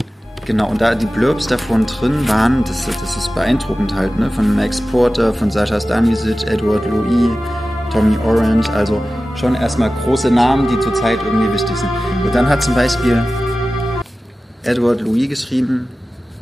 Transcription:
0.22 F1 F2 D#4 D#5 G#5
0.86 D4
0.90 D6
1.52 C4
2.79 F4
3.12 F5
3.42 D4
4.07 C4
5.35 D2 F5 G5
5.66 A4
6.62 G4 D5 D6
7.27 F4
7.90 E4
8.22 D4
8.55 E6
8.85 C4
9.17 B3
9.81 A4
10.45 A#1 G4 F5 D6 D#6 G#6
11.74 F4
12.05 G4
12.35 F5 F6
12.68 F4
13.01 G4
13.96 F4

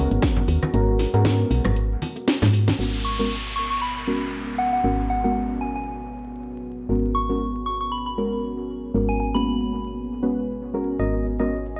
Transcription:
Already playing: G#3 B3 C#4 F#4 A#4
0.11 G#1, closed hi-hat, shaker
0.22 kick, snare, closed hi-hat, shaker
0.36 low conga
0.48 D#2, open hi-hat, shaker
0.63 cross-stick, closed hi-hat, high conga, shaker
0.74 G#1 G#3 B3 C#4 F#4 A#4, closed hi-hat, high bongo, shaker
0.99 snare, open hi-hat, shaker
1.14 G#2 G#3 B3 C#4 F#4 A#4, closed hi-hat, shaker
1.25 snare, closed hi-hat, high conga, shaker
1.51 B1, open hi-hat, shaker
1.64 G#1, cross-stick, closed hi-hat, low conga, shaker
1.76 closed hi-hat, shaker
2.02 open hi-hat, high conga, shaker
2.16 closed hi-hat, high bongo, shaker
2.28 snare, closed hi-hat, shaker
2.42 G#2, snare, low conga
2.53 open hi-hat, shaker
2.68 snare, closed hi-hat, high conga, shaker
2.79 G#1 G#3 B3 C#4 F#4 A#4, downlifter
3.05 C#6
3.13 F#4
3.19 G#3 B3 C#4 F#4 A#4
3.29 G#5
3.37 C#5
3.56 C#6
3.70 C#6
3.82 B5
3.96 B5
4.07 G#3 B3 C#4 F#4 A#4
4.58 F#5
4.73 F#5
4.84 G#1 G#3 B3 C#4 F#4 A#4
5.10 F#5
5.24 G#3 B3 C#4 F#4 A#4 F#5
5.61 G#5
5.76 G#5
6.89 G#1 G#3 B3 C#4 F#4 A#4
7.15 C#6
7.29 G#3 B3 C#4 F#4 A#4
7.66 C#6
7.81 C#6
7.92 B5
8.06 B5
8.17 G#3 B3 C#4 F#4 A#4
8.94 G#1 G#3 B3 C#4 F#4 A#4
9.09 G#5
9.20 G#5
9.34 G#3 A#3 B3 C#4 F#4 B5
10.23 G#3 B3 C#4 F#4 B4
10.74 G#3 B3 C#4 F#4 A#4
10.99 G#1 G#3 B3 C#4 F#4 A#4 D#5
11.39 G#3 B3 C#4 F#4 A#4 D#5
11.76 D#5

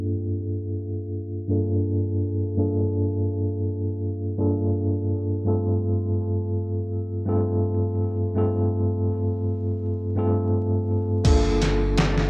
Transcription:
Already playing: G2 A#3 D4 F4 A4
1.48 G2 A#3 D4 F4 A4
2.56 G2 A#3 D4 F4 A4
4.37 G2 A#3 D4 F4 A4
5.45 G2 A3 C4 F4 A4
7.26 G2 A3 C4 F4 A4
8.35 G2 A3 C4 F4 A4
10.16 G2 A3 C4 F4 A4
11.24 G1 A#3 D4 F4 A4, kick, closed hi-hat, crash
11.62 snare, closed hi-hat
11.97 snare, closed hi-hat
12.18 snare

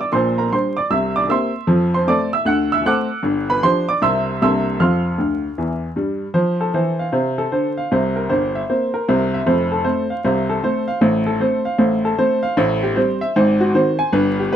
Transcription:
0.01 D5 D6
0.12 A#1 A#2 C5 C6
0.38 A#4 A#5
0.52 G3 D4 G4 C5 C6
0.76 D5 D6
0.91 C2 C3 E5 E6
1.16 D5 D6
1.29 A#3 C4 G4 E5 C6 E6
1.67 F2 F3
1.94 C5 C6
2.07 A3 C4 A4 D5 D6
2.33 E5 E6
2.45 D2 D3 F#5 F#6
2.72 E5 E6
2.86 A3 C4 A4 F#5 D6 F#6
3.23 G1 G2
3.50 B4 B5
3.63 F3 D4 G4 C5 C6
3.88 D5 D6
4.02 C2 C3 G3 C4 A#4 E5 C6 E6
4.42 C2 C3 A#3 D4 A4 E5 C6 E6
4.80 F2 F3 F5 C6 F6
5.18 D2 D3
5.58 E2 E3
5.96 G2 G3
6.34 F3 C5
6.61 A4
6.74 E3 C5
6.99 F5
7.12 C3 C5
7.38 A4
7.52 D3 C5
7.77 F5
7.91 C2 C3 C5
8.16 A#4
8.29 G1 G2 C5
8.55 E5
8.70 A#3 C4 C5
8.94 A#4
9.08 C2 C3 C5
9.34 E5
9.46 F1 F2 C5
9.72 A4
9.84 A3 C4 C5
10.10 F5
10.25 C2 C3 C5
10.49 A4
10.64 A3 C4 C5
10.88 F5
11.01 A1 A2 C5
11.26 A4
11.40 A3 C4 C5
11.65 F5
11.78 A1 A2 C5
12.05 A4
12.19 A3 C4 C5
12.43 F5
12.57 A1 A2 C5
12.83 G4
12.96 G3 C4 C5
13.21 E5
13.36 G#1 G#2 C5
13.60 F#4
13.74 D#3 C4 C5
13.99 G#5
14.13 G1 G2 B4
14.40 G4

